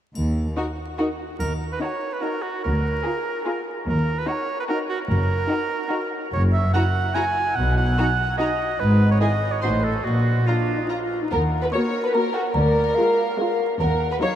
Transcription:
0.14 cello section D#2, double bass section D#2, triangle
0.56 viola section D#4, violin section F#4 A#4
0.98 viola section D#4, violin section F#4 A#4
1.40 cello section D#2, double bass section D#2, oboe A#4, triangle
1.73 oboe B4
1.81 viola section D#4, violin section F#4 A#5, oboe C#5
2.13 oboe B4
2.22 viola section D#4, violin section F#4 A#5, oboe A#4
2.42 oboe F#4
2.64 cello section D2, double bass section D2, oboe A#4
3.04 viola section F4, violin section G#4 A#5
3.45 viola section F4, violin section G#4 A#5
3.87 cello section D#2, double bass section D#2, oboe A#4
4.18 oboe B4
4.28 viola section D#4, violin section F#4 A#5, oboe C#5
4.60 oboe B4
4.69 viola section D#4, violin section F#4 A#5, oboe A#4
4.89 oboe F#4
5.09 double bass section F#1, cello section F#2, oboe A#4
5.50 viola section D#4, violin section F#4 A#5
5.91 viola section D#4, violin section F#4 A#5
6.33 double bass section F#1, cello section F#2, oboe C#5
6.53 oboe E5
6.74 viola section E4, violin section F#4 A#5, oboe F#5
7.14 viola section E4, violin section F#4 A#5, oboe G#5
7.56 double bass section B1, cello section B2, oboe F#5
7.77 oboe F#5
7.98 viola section D#4, violin section F#4 A#5
8.38 viola section D#4, violin section F#4 A#5, oboe D#5
8.80 double bass section G#1, cello section G#2, oboe B4
9.11 oboe C#5
9.21 viola section E4, violin section G#4 G#5, oboe D#5
9.52 oboe C#5
9.62 double bass section A1, cello section A2, viola section D#4, violin section F#4 C6, oboe C5
9.84 oboe A4
10.04 double bass section A#1, cello section A#2, oboe F#4
10.47 viola section D4, oboe F4, violin section F4 A#5
10.80 viola section D#4
10.90 viola section F4, violin section F4 A#5
11.22 viola section D#4
11.31 cello section D#2, double bass section D#2, violin section A#4, flute F#5, music box A#5
11.62 violin section B4, music box B5
11.72 viola section A#3 F#4, flute A#4, violin section C#5, music box C#6
12.04 violin section B4, music box B5
12.14 viola section A#3 F#4, violin section A#4, music box A#5
12.34 violin section F#4, music box F#5
12.54 cello section D2, double bass section D2, violin section A#4, flute D5, music box A#5
12.95 viola section G#3 F4, flute F5
13.39 viola section G#3 F4, flute F5
13.80 cello section D#2, double bass section D#2, violin section A#4, flute F#5, music box A#5
14.11 violin section B4, music box B5
14.21 viola section F#3 D#4, violin section C#5, flute F5, music box C#6

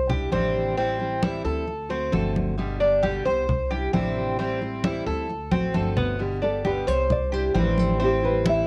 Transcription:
Already playing: upright bass C2
0.09 steel-string acoustic guitar G3 D4 E4, cuban tres G4, high conga, low conga
0.31 upright bass A1, steel-string acoustic guitar C3 E3 G3 D4 E4, cuban tres C4, high conga
0.77 steel-string acoustic guitar E3 G3 C4 E4, cuban tres C4, high conga
0.99 steel-string acoustic guitar G3 C4 E4, high conga
1.22 steel-string acoustic guitar E3 G3 C4 E4, cuban tres E4, high conga
1.44 upright bass D2, steel-string acoustic guitar G3 C4 E4, cuban tres A4, high conga
1.67 muted steel-string acoustic guitar stroke, high conga
1.89 steel-string acoustic guitar A3 C4 F#4, cuban tres C4, high conga
2.12 upright bass G1, steel-string acoustic guitar D3 A3 C4 F#4, cuban tres A4, high conga
2.36 high conga
2.58 steel-string acoustic guitar B2 D3 G3 B3 G4, high conga
2.80 steel-string acoustic guitar G3 B3 G4, cuban tres D4, high conga
3.03 steel-string acoustic guitar B2 D3 G3 B3 G4, cuban tres G4, high conga
3.25 upright bass C2, steel-string acoustic guitar G3 B3 G4, cuban tres C5, high conga
3.49 muted steel-string acoustic guitar stroke, high conga, low conga
3.70 steel-string acoustic guitar G3 D4 E4, cuban tres G4, high conga
3.93 upright bass A1, steel-string acoustic guitar C3 E3 G3 D4 E4, cuban tres C4, high conga
4.39 steel-string acoustic guitar E3 G3 C4 E4, cuban tres C4, high conga
4.61 steel-string acoustic guitar G3 C4 E4, high conga
4.84 steel-string acoustic guitar E3 G3 C4 E4, cuban tres E4, high conga
5.06 upright bass D2, steel-string acoustic guitar G3 C4 E4, cuban tres A4, high conga
5.29 muted steel-string acoustic guitar stroke, high conga
5.51 upright bass A1, steel-string acoustic guitar A3 C4 F#4, cuban tres C4, high conga
5.74 upright bass G1, steel-string acoustic guitar D3 A3 C4 F#4, cuban tres A4, high conga
5.97 cuban tres B3, low conga
6.19 steel-string acoustic guitar B2 D3 G3 B3 G4, high conga
6.42 steel-string acoustic guitar G3 B3 G4, cuban tres D4, nylon-string guitar A4, high conga
6.64 steel-string acoustic guitar B2 D3 G3 B3 G4, cuban tres G4, nylon-string guitar B4, high conga
6.87 upright bass C2, steel-string acoustic guitar G3 B3 G4, cuban tres C5, nylon-string guitar C#5, high conga
7.10 nylon-string guitar D5, muted steel-string acoustic guitar stroke, high conga, low conga
7.32 steel-string acoustic guitar G3 D4 E4, cuban tres G4, nylon-string guitar C5, high conga
7.54 upright bass A1, steel-string acoustic guitar C3 E3 G3 D4 E4, cuban tres C4, high conga
7.59 nylon-string guitar B4
7.78 nylon-string guitar A4, high conga
8.00 steel-string acoustic guitar E3 G3 C4 E4, cuban tres C4, high conga
8.04 nylon-string guitar G4
8.22 steel-string acoustic guitar G3 C4 E4, nylon-string guitar B4, high conga
8.44 steel-string acoustic guitar E3 G3 C4 E4, cuban tres E4, high conga
8.49 nylon-string guitar E5

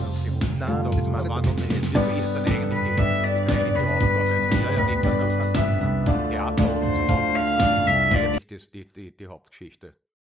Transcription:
Already playing: picked electric bass F1
0.16 closed hi-hat
0.28 picked electric bass F1
0.41 picked electric bass F1, kick, snare, closed hi-hat
0.67 grand piano G3 A3 F4, closed hi-hat
0.92 kick, closed hi-hat
1.19 closed hi-hat
1.44 kick, snare, closed hi-hat
1.58 snare
1.69 picked electric bass F1, snare, closed hi-hat
1.83 snare
1.95 picked electric bass G1, grand piano G2 B3 D4 G4 D5, kick, open hi-hat, crash
2.22 open hi-hat
2.46 picked electric bass G1, grand piano B3 D4 G4 A4, kick, snare, open hi-hat
2.72 cello B4, floor tom, open hi-hat
2.97 picked electric bass G1, grand piano B3 D4 G4 D5, cello E5, kick, open hi-hat
3.24 cello D5, open hi-hat
3.36 open hi-hat
3.49 grand piano B3 D4 G4 D5, cello D5, kick, snare, open hi-hat
3.62 floor tom
3.75 picked electric bass F1, cello B4, open hi-hat
4.01 picked electric bass G1, grand piano G2 B3 D4 G4 D5, kick, open hi-hat
4.26 open hi-hat
4.39 picked electric bass G1
4.52 grand piano B3 D4 G4 B4, kick, snare, open hi-hat
4.77 picked electric bass D2, cello B4, floor tom, open hi-hat
5.03 picked electric bass G1, grand piano B3 D4 G4 D5, kick, open hi-hat
5.30 open hi-hat
5.43 open hi-hat
5.55 grand piano B3 D4 G4 E5, kick, snare, open hi-hat
5.68 floor tom
5.80 picked electric bass C2, open hi-hat
6.06 picked electric bass D2, grand piano D3 A3 D4 F4 D5, kick, open hi-hat
6.33 open hi-hat
6.58 picked electric bass D2, grand piano A3 D4 F4 D5, kick, snare, open hi-hat
6.83 cello C5, floor tom, open hi-hat
7.09 picked electric bass D2, grand piano A3 D4 F4 F5, kick, open hi-hat
7.35 cello F5, open hi-hat
7.47 open hi-hat
7.60 grand piano A3 D4 F4 D5, kick, snare, open hi-hat
7.73 floor tom
7.86 picked electric bass C2, cello E5, open hi-hat
8.11 picked electric bass D2, grand piano D3 A3 D4 F4 D5, cello D5, kick, open hi-hat

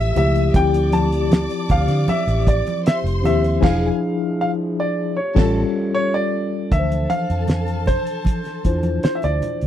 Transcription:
Already playing: fingered electric bass A1, french horn section F3 A3 G4, grand piano E5, string section E5 E6
0.15 fingered electric bass C#2, tine electric piano F3 A3 E4 G4, grand piano E5, closed hi-hat, low conga
0.35 closed hi-hat
0.53 fingered electric bass D2, french horn section F3 C4, tine electric piano F3 C4 E4 G4, string section D5 D6, grand piano G5, kick, closed hi-hat, muted conga
0.74 closed hi-hat
0.92 grand piano A5, closed hi-hat, high conga
1.12 closed hi-hat
1.31 snare, closed hi-hat, high conga
1.50 closed hi-hat
1.69 fingered electric bass D2, grand piano F5, kick, closed hi-hat, low conga
1.88 fingered electric bass D3, snare, closed hi-hat
2.08 grand piano E5, muted fingered electric bass stroke, closed hi-hat, muted conga, high conga
2.27 fingered electric bass A1, closed hi-hat
2.47 grand piano D5, kick, closed hi-hat
2.67 closed hi-hat, high conga
2.86 string section C5 C6, grand piano E5, snare, closed hi-hat, muted conga
3.04 fingered electric bass F1, closed hi-hat
3.23 fingered electric bass D#2, tine electric piano F3 C4 E4 G4, grand piano E5, closed hi-hat, low conga
3.44 closed hi-hat
3.60 fingered electric bass E1, tine electric piano F3 D4 E4 G#4, french horn section F3 G#3 D4 E4, string section G#4 G#5, grand piano F5, kick, crash
3.65 snare
4.41 grand piano F5
4.80 grand piano D5
5.15 french horn section C#3 F3 A3 G4, grand piano C#5
5.35 fingered electric bass A1, tine electric piano G3 C#4 F4 A4, string section A4 A5, kick, snare, crash
5.94 grand piano C#5
6.14 grand piano D5
6.71 fingered electric bass D2, tine electric piano E3 F3 D4 A#4, string section A4 A5, grand piano E5, kick, closed hi-hat
6.79 tine electric piano C5
6.92 closed hi-hat, muted conga
7.10 grand piano F5, closed hi-hat, high conga
7.30 fingered electric bass F2, closed hi-hat
7.48 snare, closed hi-hat, muted conga, high conga
7.67 closed hi-hat, muted conga
7.86 grand piano C5, kick, closed hi-hat, low conga
8.07 closed hi-hat
8.25 kick, closed hi-hat, high conga
8.44 snare, closed hi-hat, muted conga
8.65 fingered electric bass E2, tine electric piano D4 E4 F4 C5, kick, closed hi-hat
8.83 closed hi-hat, high conga
9.03 grand piano C5, muted fingered electric bass stroke, snare, closed hi-hat, muted conga
9.15 grand piano E5
9.22 fingered electric bass D2, grand piano D5, closed hi-hat, muted conga
9.42 closed hi-hat, low conga
9.61 fingered electric bass D2, closed hi-hat

